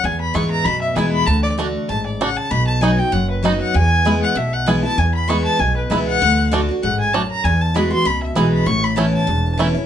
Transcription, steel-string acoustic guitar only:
0.04 0.63 E2 medium
0.34 0.64 E3 loud
0.34 0.65 G#3 medium
0.34 0.65 B3 loud
0.34 0.65 E4 medium
0.66 1.25 B2 loud
0.96 1.26 E3 medium
0.96 1.26 G#3 medium
0.96 1.27 B3 medium
0.96 1.27 E4 loud
1.27 1.56 D3 medium
1.58 1.88 D3 medium
1.58 1.88 A3 medium
1.58 1.89 D4 loud
1.58 1.89 F#4 loud
1.89 2.19 G#2 medium
2.21 2.50 C#3 medium
2.51 3.10 B2 loud
2.81 2.98 F#3 medium
2.81 2.99 B3 medium
2.81 2.99 D#4 medium
2.81 2.97 F#4 loud
2.98 3.13 D#4 soft
2.98 3.12 F#4 medium
3.12 3.72 F#2 loud
3.43 3.73 F#3 medium
3.43 3.73 B3 loud
3.43 3.74 D#4 loud
3.43 3.74 F#4 loud
3.74 4.33 E2 loud
4.05 4.35 E3 medium
4.05 4.35 G#3 loud
4.05 4.35 B3 medium
4.05 4.36 E4 loud
4.35 4.95 B2 loud
4.66 4.83 E3 loud
4.66 4.83 G#3 loud
4.66 4.84 B3 loud
4.66 4.82 E4 loud
4.83 4.98 B3 medium
4.83 4.97 E4 medium
4.98 5.57 E2 medium
5.28 5.58 E3 loud
5.28 5.58 G#3 medium
5.28 5.59 B3 loud
5.28 5.59 E4 loud
5.59 6.18 B2 medium
5.90 6.20 E3 medium
5.90 6.20 G#3 medium
5.90 6.20 B3 loud
5.90 6.21 E4 loud
6.22 6.50 D3 loud
6.51 6.68 D3 loud
6.51 6.68 A3 loud
6.51 6.69 D4 loud
6.51 6.67 F#4 loud
6.69 6.83 D4 medium
6.69 6.82 F#4 medium
6.83 7.12 G#2 loud
7.14 7.43 F#2 medium
7.45 8.03 E2 loud
7.74 7.91 E3 medium
7.74 7.91 G#3 medium
7.74 7.92 B3 loud
7.74 7.89 F#4 loud
7.90 8.06 B3 medium
7.90 8.04 F#4 medium
8.05 8.64 B2 loud
8.35 8.65 E3 loud
8.35 8.66 G#3 loud
8.35 8.66 B3 loud
8.35 8.66 F#4 medium
8.66 9.25 A2 loud
8.96 9.26 E3 loud
8.96 9.27 B3 medium
8.96 9.27 C#4 loud
8.96 9.27 E4 loud
9.27 9.85 E2 loud
9.58 9.74 E3 medium
9.58 9.75 B3 medium
9.58 9.75 C#4 loud
9.58 9.73 E4 loud
9.75 9.85 C#4 medium
9.75 9.85 E4 medium

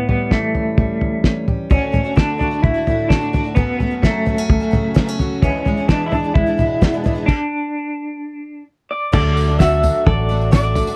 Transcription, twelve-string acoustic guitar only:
1.70 1.91 D3 medium
1.70 1.92 A3 medium
1.70 1.93 D4 medium
1.70 1.94 F#4 medium
1.92 2.05 D3 soft
1.92 2.05 A3 soft
1.92 2.04 D4 medium
1.92 2.03 F#4 medium
2.05 2.15 A3 soft
2.05 2.16 D4 soft
2.05 2.17 F#4 soft
2.16 2.37 D3 medium
2.16 2.39 A3 medium
2.16 2.39 D4 medium
2.16 2.41 F#4 medium
2.38 2.51 D3 soft
2.38 2.52 A3 soft
2.38 2.52 D4 soft
2.38 2.50 F#4 soft
2.51 2.76 A3 soft
2.51 2.75 D4 soft
2.51 2.73 F#4 soft
2.74 2.87 A3 soft
2.74 2.87 D4 soft
2.74 2.86 F#4 soft
2.87 3.10 D3 medium
2.87 3.10 A3 medium
2.87 3.11 D4 medium
2.87 3.12 F#4 medium
3.11 3.22 D3 medium
3.11 3.22 A3 medium
3.11 3.22 D4 medium
3.11 3.20 F#4 medium
3.21 3.33 A3 soft
3.21 3.34 D4 soft
3.21 3.33 F#4 soft
3.33 3.45 D3 soft
3.33 3.45 A3 medium
3.33 3.45 D4 medium
3.33 3.43 F#4 medium
3.44 3.56 A3 soft
3.44 3.57 D4 soft
3.44 3.56 F#4 soft
3.56 3.79 F#2 medium
3.56 3.80 C#3 medium
3.56 3.78 F#3 medium
3.56 3.79 A3 medium
3.56 3.80 C#4 medium
3.56 3.80 F#4 medium
3.79 3.91 F#3 soft
3.79 3.91 A3 soft
3.79 3.90 C#4 soft
3.79 3.89 F#4 medium
3.90 4.03 F#3 soft
3.90 4.03 A3 soft
3.90 4.03 C#4 soft
3.90 4.02 F#4 soft
4.03 4.26 F#2 medium
4.03 4.26 C#3 medium
4.03 4.24 F#3 medium
4.03 4.25 A3 medium
4.03 4.26 C#4 medium
4.03 4.27 F#4 medium
4.25 4.37 F#3 soft
4.25 4.37 A3 soft
4.25 4.37 C#4 medium
4.25 4.35 F#4 soft
4.37 4.62 F#3 soft
4.37 4.61 A3 soft
4.37 4.60 C#4 soft
4.37 4.59 F#4 soft
4.60 4.70 F#3 soft
4.60 4.71 A3 soft
4.60 4.72 C#4 soft
4.60 4.72 F#4 medium
4.71 4.94 F#3 medium
4.71 4.94 A3 medium
4.71 4.95 C#4 medium
4.71 4.96 F#4 medium
4.94 5.07 F#2 medium
4.94 5.07 C#3 medium
4.94 5.07 F#3 medium
4.94 5.07 A3 medium
4.94 5.06 C#4 medium
4.94 5.05 F#4 medium
5.06 5.17 F#3 soft
5.06 5.19 A3 soft
5.06 5.19 C#4 medium
5.06 5.18 F#4 medium
5.18 5.42 F#3 medium
5.18 5.43 A3 medium
5.18 5.43 C#4 medium
5.18 5.43 F#4 medium
5.43 5.66 E2 medium
5.43 5.66 B2 medium
5.43 5.64 E3 medium
5.43 5.65 G#3 medium
5.43 5.66 D4 medium
5.43 5.67 E4 medium
5.65 5.77 E3 soft
5.65 5.77 G#3 soft
5.65 5.77 D4 soft
5.65 5.76 E4 medium
5.77 5.89 E3 soft
5.77 5.89 G#3 soft
5.77 5.89 D4 soft
5.77 5.89 E4 medium
5.89 6.12 E2 medium
5.89 6.12 B2 medium
5.89 6.10 E3 medium
5.89 6.12 G#3 medium
5.89 6.12 D4 medium
5.89 6.13 E4 medium
6.11 6.23 E3 soft
6.11 6.24 G#3 soft
6.11 6.23 D4 soft
6.11 6.22 E4 soft
6.23 6.48 E3 soft
6.23 6.47 G#3 soft
6.23 6.46 D4 soft
6.23 6.45 E4 soft
6.46 6.57 E3 soft
6.46 6.58 G#3 soft
6.46 6.58 D4 soft
6.46 6.58 E4 soft
6.58 6.81 E3 medium
6.58 6.81 G#3 medium
6.58 6.82 D4 medium
6.58 6.82 E4 medium
6.81 6.93 E2 medium
6.81 6.93 B2 medium
6.81 6.94 E3 medium
6.81 6.93 G#3 medium
6.81 6.93 D4 medium
6.81 6.92 E4 medium
6.93 7.02 E3 soft
6.93 7.03 G#3 soft
6.93 7.05 D4 medium
6.93 7.05 E4 medium
7.04 7.16 E3 medium
7.04 7.16 G#3 medium
7.04 7.15 D4 medium
7.04 7.14 E4 medium
7.15 7.29 E3 soft
7.15 7.28 G#3 soft
7.15 7.28 D4 soft
7.15 7.27 E4 soft
9.12 9.48 D3 medium
9.12 9.48 A3 medium
9.12 9.48 D4 medium
9.12 9.46 F#4 medium
9.48 9.59 A3 soft
9.48 9.60 D4 soft
9.48 9.60 F#4 soft
9.59 9.81 D3 medium
9.59 9.82 A3 medium
9.59 9.83 D4 medium
9.59 9.84 F#4 medium
9.82 10.28 D3 soft
9.82 10.28 A3 medium
9.82 10.30 D4 medium
9.82 10.31 F#4 medium
10.29 10.50 D3 medium
10.29 10.51 A3 medium
10.29 10.52 D4 medium
10.29 10.52 F#4 medium
10.51 10.63 D3 medium
10.51 10.64 A3 medium
10.51 10.64 D4 medium
10.51 10.62 F#4 medium
10.63 10.75 A3 soft
10.63 10.76 D4 soft
10.63 10.75 F#4 medium
10.75 10.87 D3 medium
10.75 10.88 A3 medium
10.75 10.88 D4 medium
10.75 10.86 F#4 medium
10.87 10.96 A3 soft
10.87 10.96 D4 soft
10.87 10.96 F#4 soft

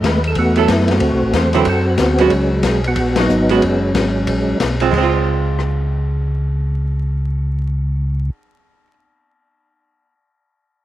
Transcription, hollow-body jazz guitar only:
0.57 0.68 F#3 medium
0.57 0.68 B3 medium
0.57 0.68 E4 medium
0.57 0.69 A4 medium
1.54 1.66 D3 medium
1.54 1.66 F#3 medium
1.54 1.66 C4 medium
1.54 1.66 E4 medium
2.19 2.31 G#3 medium
2.19 2.31 B3 medium
2.19 2.31 F#4 medium
3.50 3.61 G#3 medium
3.50 3.62 B3 medium
3.50 3.62 F#4 medium
4.81 4.90 G#3 medium
4.81 4.93 C4 medium
4.81 4.93 F4 medium
4.91 8.87 G#3 medium
4.98 8.93 C4 medium
5.03 8.99 F4 medium

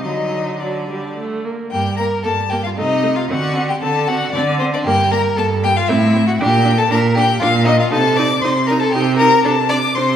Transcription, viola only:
0.04 0.60 F#3 medium
0.62 0.88 F#3 medium
0.89 1.17 G3 medium
1.17 1.46 A3 medium
1.45 1.72 A#3 medium
1.73 1.81 A#3 medium
1.99 2.07 A#3 medium
2.25 2.33 A#3 medium
2.52 2.60 A#3 medium
2.78 2.86 A3 medium
3.03 3.11 A3 medium
3.30 3.38 C4 medium
3.56 3.64 C4 medium
3.83 3.91 C4 medium
4.09 4.17 C4 medium
4.35 4.43 C4 medium
4.61 4.69 C4 medium
4.86 4.94 A#3 medium
5.12 5.20 A#3 medium
5.38 5.46 A#3 medium
5.64 5.72 A#3 medium
5.89 5.97 C4 medium
6.15 6.23 C4 medium
6.41 6.49 D4 loud
6.65 6.73 D4 medium
6.90 6.98 D4 medium
7.16 7.24 D4 medium
7.42 7.50 D4 medium
7.67 7.75 D4 medium
7.92 8.00 D#4 medium
8.18 8.26 D#4 medium
8.44 8.52 D#4 medium
8.70 8.78 D#4 medium
8.95 9.03 D#4 medium
9.20 9.28 D#4 medium
9.45 9.53 D4 medium
9.71 9.79 D4 medium
9.96 10.04 D4 medium

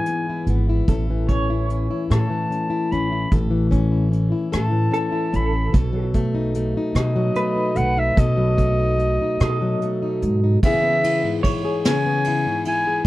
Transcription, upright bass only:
0.47 0.80 G#1 medium
0.88 1.88 A1 medium
2.10 2.43 A2 medium
2.92 3.25 A1 medium
3.32 4.30 A1 medium
4.53 4.86 A2 medium
5.34 5.67 A1 medium
5.74 6.72 B1 medium
6.95 7.28 B2 medium
7.77 8.10 B1 medium
8.17 9.17 B1 medium
9.41 9.74 B2 medium
10.22 10.55 G#2 medium

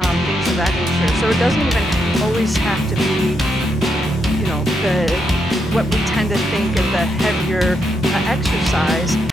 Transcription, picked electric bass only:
0.04 0.23 F1 medium
0.25 0.44 G1 medium
0.46 0.65 D1 medium
0.66 1.05 F1 medium
1.08 1.27 D1 medium
1.30 1.49 F1 loud
1.51 1.70 A1 medium
1.71 1.91 D1 medium
1.92 2.12 F1 loud
2.13 2.33 D1 medium
2.34 2.54 D1 medium
2.56 2.75 D1 medium
2.77 2.96 D1 medium
2.97 3.17 G1 loud
3.19 3.38 D1 medium
3.40 3.59 C2 loud
3.62 3.81 D1 medium
3.82 4.01 D1 medium
4.03 4.22 D1 medium
4.24 4.43 D1 medium
4.45 4.64 D1 medium
4.67 4.86 G1 loud
4.88 5.07 D1 medium
5.08 5.28 D1 medium
5.29 5.49 F1 loud
5.51 5.70 D1 medium
5.72 5.91 D1 medium
5.92 6.12 D1 medium
6.14 6.33 D1 medium
6.34 6.54 G1 medium
6.55 6.75 D1 medium
6.77 6.96 C2 medium
6.98 7.17 D1 medium
7.19 7.38 D1 medium
7.40 7.59 D1 medium
7.61 7.81 D1 medium
7.82 8.02 D1 medium
8.03 8.22 G1 medium
8.23 8.43 D1 medium
8.46 8.65 D1 loud
8.67 8.86 F1 loud
8.87 9.07 D1 medium
9.08 9.28 D1 medium

